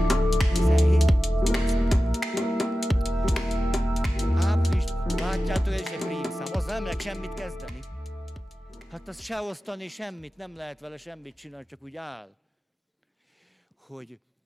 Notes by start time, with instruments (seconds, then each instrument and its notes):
Already playing: sub bass D1, upright piano F3 D4 E4 A4, ambient pad A4 E5 D6
0.10 closed hi-hat, low bongo
0.33 closed hi-hat
0.40 sub bass F1, finger snap, kick
0.51 upright piano F3 D4
0.56 upright piano E4 A4, closed hi-hat
0.62 sub bass D2
0.78 closed hi-hat
1.01 closed hi-hat
1.08 sub bass E1, ambient pad A#4 G5 E6, kick
1.24 closed hi-hat
1.42 upright piano G3 A#3
1.46 upright piano E4 A#4, closed hi-hat
1.54 finger snap, low bongo
1.69 closed hi-hat
1.91 kick, closed hi-hat, low bongo
1.99 sub bass A#1
2.14 closed hi-hat
2.22 finger snap
2.33 upright piano G3 A#3
2.37 upright piano E4, closed hi-hat, low bongo
2.41 upright piano A#4
2.60 closed hi-hat, low bongo
2.83 closed hi-hat
2.90 sub bass E1, kick
3.06 closed hi-hat
3.24 upright piano G3 A#3
3.28 upright piano E4 A#4, kick, closed hi-hat
3.36 finger snap, low bongo
3.51 closed hi-hat
3.74 closed hi-hat, low bongo
3.96 closed hi-hat
4.04 sub bass G1, finger snap, kick
4.15 upright piano G3 A#3
4.19 upright piano E4 A#4, closed hi-hat
4.26 sub bass E2
4.42 closed hi-hat
4.65 closed hi-hat
4.72 sub bass D1, ambient pad A4 E5 D6, kick
4.88 closed hi-hat
5.06 upright piano F3 D4
5.10 upright piano E4 A4, closed hi-hat
5.18 finger snap, low bongo
5.33 closed hi-hat
5.56 kick, closed hi-hat, low bongo
5.63 sub bass A1
5.78 closed hi-hat
5.86 finger snap
5.96 upright piano F3 D4
6.01 upright piano E4 A4, closed hi-hat, low bongo
6.24 closed hi-hat, low bongo
6.46 closed hi-hat
6.54 sub bass D1, kick
6.69 closed hi-hat
6.88 upright piano F3 D4
6.92 upright piano E4 A4, kick, closed hi-hat
7.00 finger snap, low bongo
7.15 closed hi-hat
7.37 closed hi-hat, low bongo
7.60 closed hi-hat
7.68 sub bass F1, finger snap, kick
7.83 closed hi-hat
7.90 sub bass D2
8.06 closed hi-hat
8.28 closed hi-hat
8.35 sub bass E1, ambient pad A#4 G5 E6, kick
8.51 closed hi-hat
8.69 upright piano G3 A#3
8.73 upright piano E4 A#4, closed hi-hat
8.81 finger snap, low bongo
8.96 closed hi-hat
9.19 kick, closed hi-hat, low bongo
9.26 sub bass A#1
9.42 closed hi-hat
9.50 finger snap
9.60 upright piano G3 A#3
9.65 upright piano E4 A#4, closed hi-hat, low bongo
9.87 closed hi-hat, low bongo
10.10 closed hi-hat
10.18 sub bass E1, kick
10.33 closed hi-hat
10.52 upright piano G3 A#3, kick, closed hi-hat
10.57 upright piano E4 A#4
10.64 finger snap, low bongo
10.78 closed hi-hat
11.01 closed hi-hat, low bongo
11.24 closed hi-hat
11.31 sub bass G1, finger snap, kick
11.43 upright piano G3 A#3, closed hi-hat
11.48 upright piano E4 A#4
11.54 sub bass E2
11.69 closed hi-hat
11.91 closed hi-hat, low bongo